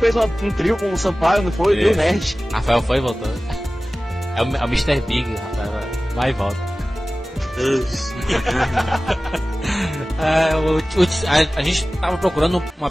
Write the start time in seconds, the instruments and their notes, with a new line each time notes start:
Already playing: fm bass A1, ambient pad A3 E4 A4 C#5, muted trumpet G4
0.10 oud G4
0.21 fm bass A1, oud G4, muted trumpet G4, shaker
0.38 oud A4, shaker
0.50 fm bass A1, oud G3, kick, shaker
0.67 oud E4, udu, shaker
0.78 oud G3, shaker
0.95 fm bass A1, oud C#4, shaker
1.07 oud A3, kick, shaker
1.24 oud G4, shaker
1.36 fm bass A1, oud G4, shaker
1.52 oud C#4, shaker
1.64 oud A3, finger snap, kick, shaker
1.81 fm bass E2, oud E4, shaker
1.93 oud E4, shaker
2.10 oud C#4, shaker
2.22 fm bass A1, oud A3, kick, shaker
2.39 oud G4, shaker
2.50 fm bass A1, oud G4, shaker
2.67 oud A4, shaker
2.79 fm bass A#1, oud A3, kick, shaker
2.85 ambient pad F4
2.95 oud F4, udu, shaker
3.08 oud A3, shaker
3.24 fm bass A#1, oud D4, shaker
3.36 oud A#3, kick, shaker
3.53 oud A4, shaker
3.64 fm bass A#1, muted trumpet F4, oud A4, udu, shaker
3.81 oud D4, shaker
3.86 ambient pad D5
3.93 oud A#3, muted trumpet A4, finger snap, kick, shaker
4.10 fm bass F2, oud F4, shaker
4.22 oud F4, shaker
4.39 oud D4, shaker
4.51 fm bass A#1, oud A#3, muted trumpet A#4, kick, shaker
4.67 oud A4
4.79 fm bass A#1, oud A4, shaker
4.96 oud A#4, shaker
5.08 fm bass A#1, oud A3, muted trumpet A4, kick, shaker
5.24 oud F4, udu, shaker
5.37 oud A3, shaker
5.53 fm bass A#1, oud D4, shaker
5.65 oud A#3, muted trumpet A#4, kick, shaker
5.81 oud A4, shaker
5.93 fm bass A#1, oud A4, shaker
6.10 oud D4, shaker
6.22 oud A#3, muted trumpet F4, finger snap, kick, shaker
6.38 fm bass F2, oud F4, shaker
6.50 oud F4, shaker
6.67 oud D4, shaker
6.79 fm bass F1, oud A#3, kick, shaker
6.96 oud A4, shaker
7.07 fm bass A#1, oud A4, shaker
7.24 oud A#4, shaker
7.36 fm bass A1, oud G3, ambient pad A3, muted trumpet D5, kick, shaker
7.53 oud E4, ambient pad E4, udu, shaker
7.62 oud G3, ambient pad E5, shaker
7.81 fm bass A1, oud C#4, shaker
7.93 oud A3, muted trumpet C#5, kick, shaker
7.98 ambient pad A5
8.10 oud G4, shaker
8.22 fm bass A1, oud G4, udu, shaker
8.39 oud C#4, shaker
8.50 oud A3, muted trumpet A4, finger snap, kick, shaker
8.67 fm bass E2, oud E4, shaker
8.79 oud E4, shaker
8.96 oud C#4, shaker
9.07 fm bass A1, oud A3, muted trumpet A#4, kick, shaker
9.24 oud G4
9.36 fm bass A1, oud G4, shaker
9.52 oud A4, shaker
9.64 fm bass A1, oud G3, muted trumpet A4, kick, shaker
9.81 oud E4, udu, shaker
9.93 oud G3, shaker
10.10 fm bass A1, oud C#4, shaker
10.22 oud A3, muted trumpet G4, kick, shaker
10.39 oud G4, shaker
10.50 fm bass A1, oud G4, muted trumpet A4, shaker
10.68 oud C#4, shaker
10.79 oud A3, finger snap, kick, shaker
10.96 fm bass E2, oud E4, shaker
11.07 oud E4, shaker
11.24 oud C#4, shaker
11.36 fm bass A1, oud A3, kick, shaker
11.53 oud G4, shaker
11.65 fm bass A1, oud G4, shaker
11.81 oud A4, shaker
11.93 fm bass A#1, oud A3, muted trumpet G4, kick, shaker
11.99 ambient pad F4
12.10 oud F4, udu, shaker
12.22 oud A3, shaker
12.38 fm bass A#1, oud D4, shaker
12.50 oud A#3, muted trumpet A4, ambient pad D5, kick, shaker
12.67 oud A4